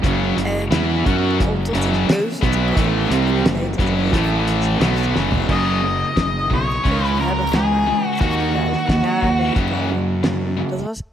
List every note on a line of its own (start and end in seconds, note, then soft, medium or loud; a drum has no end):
0.03 0.36 F#1 medium
0.03 0.35 F#2 medium
0.03 0.36 C#3 medium
0.03 0.37 F#3 medium
0.03 kick loud
0.03 closed hi-hat medium
0.37 0.69 F#1 medium
0.37 0.65 F#2 medium
0.37 0.65 C#3 medium
0.37 closed hi-hat medium
0.71 1.04 E2 medium
0.71 1.05 E3 medium
0.71 1.05 B3 loud
0.71 1.05 E4 medium
0.71 snare loud
0.71 closed hi-hat medium
1.06 1.38 F#2 medium
1.06 1.39 F#3 medium
1.06 1.39 C#4 medium
1.06 1.39 F#4 loud
1.06 kick loud
1.06 closed hi-hat medium
1.40 1.72 F#1 medium
1.40 1.67 F#2 medium
1.40 1.67 C#3 medium
1.40 kick medium
1.40 closed hi-hat medium
1.73 2.06 F#1 medium
1.73 2.07 F#2 loud
1.73 2.08 C#3 medium
1.73 2.08 F#3 medium
1.73 closed hi-hat medium
1.93 snare soft
2.08 muted distorted electric guitar stroke medium
2.08 muted fingered electric bass stroke soft
2.08 muted overdriven electric guitar stroke medium
2.08 snare loud
2.08 closed hi-hat medium
2.41 2.74 B1 medium
2.41 2.75 B2 loud
2.41 2.75 F#3 medium
2.41 2.75 B3 loud
2.41 kick loud
2.41 closed hi-hat medium
2.76 3.08 A1 medium
2.76 3.09 A2 medium
2.76 3.10 E3 medium
2.76 3.10 A3 loud
2.76 kick loud
2.76 closed hi-hat medium
3.10 3.42 C2 medium
3.10 3.43 C3 medium
3.10 3.44 G3 medium
3.10 3.44 C4 medium
3.10 closed hi-hat medium
3.44 3.76 F#1 medium
3.44 3.72 F#2 medium
3.44 3.72 C#3 medium
3.44 snare loud
3.44 closed hi-hat medium
3.79 4.10 F#1 medium
3.79 4.12 F#2 medium
3.79 4.12 C#3 medium
3.79 4.12 F#3 medium
3.79 kick loud
3.79 closed hi-hat medium
4.12 4.77 A1 medium
4.12 4.79 A2 medium
4.12 4.80 E3 medium
4.12 4.80 A3 medium
4.12 kick loud
4.12 closed hi-hat loud
4.48 closed hi-hat medium
4.80 5.12 B1 loud
4.80 5.13 B2 medium
4.80 5.14 F#3 loud
4.80 5.14 B3 loud
4.80 snare loud
4.80 closed hi-hat medium
5.14 5.47 F#1 medium
5.14 5.47 F#2 medium
5.14 5.47 C#3 medium
5.14 5.48 F#3 medium
5.14 snare medium
5.32 floor tom medium
5.48 6.02 F#1 loud
5.48 5.80 F#2 medium
5.48 5.80 C#3 medium
5.48 5.81 F#3 medium
5.48 6.55 D#5 medium
5.48 kick medium
5.48 crash medium
5.82 6.13 F#2 medium
5.82 6.13 C#3 medium
6.16 6.51 F#1 medium
6.16 6.47 F#2 medium
6.16 6.47 C#3 medium
6.16 kick medium
6.16 snare loud
6.16 closed hi-hat medium
6.50 6.77 B1 medium
6.50 6.81 F#2 medium
6.50 6.81 C#3 medium
6.50 kick medium
6.54 7.05 C#5 medium
6.84 7.91 C#2 medium
6.84 7.16 C#3 medium
6.84 7.16 G#3 medium
6.84 7.16 C#4 medium
6.84 kick loud
6.84 closed hi-hat medium
7.05 7.19 B4 medium
7.18 7.49 C#3 medium
7.18 7.49 G#3 medium
7.18 7.54 A#4 medium
7.52 7.83 C#3 medium
7.52 7.83 G#3 medium
7.52 8.06 G#4 medium
7.52 snare medium
7.52 closed hi-hat medium
7.86 8.17 C#3 medium
7.86 8.17 G#3 medium
8.06 8.20 F#4 medium
8.20 8.74 D#2 medium
8.20 8.52 D#3 medium
8.20 8.52 A#3 medium
8.20 8.53 D#4 medium
8.20 9.52 F#4 medium
8.20 kick loud
8.20 closed hi-hat medium
8.54 8.85 D#3 medium
8.54 8.85 A#3 medium
8.73 snare soft
8.87 9.02 D#2 medium
8.87 9.18 D#3 medium
8.87 9.19 A#3 medium
8.87 kick medium
8.87 snare medium
8.87 closed hi-hat medium
9.21 9.49 D#2 medium
9.21 9.52 D#3 medium
9.21 9.53 A#3 medium
9.21 kick medium
9.55 9.87 F#2 medium
9.55 10.62 F#2 medium
9.55 9.88 C#3 medium
9.55 9.88 F#3 medium
9.55 kick loud
9.55 closed hi-hat medium
9.89 10.20 F#2 medium
9.89 10.21 C#3 medium
10.23 10.54 F#2 medium
10.23 10.54 C#3 medium
10.23 snare loud
10.23 closed hi-hat soft
10.57 10.87 F#2 medium
10.57 10.87 C#3 medium